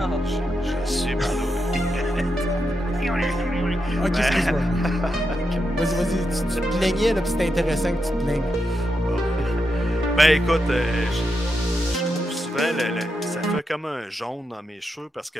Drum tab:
HH |--------|--------|--------|--------|

HH |--------|--------|--------|xxxoxxxx|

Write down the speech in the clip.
Ah. Je, je suis Mario Ok, Ouais. excuse-moi. Vas-y, vas-y. Tu, tu te plaignais, là, puis c'était intéressant que tu te plaignes. Bon. Ben écoute, euh, je trouve souvent le, le- ça fait comme un jaune dans mes cheveux parce que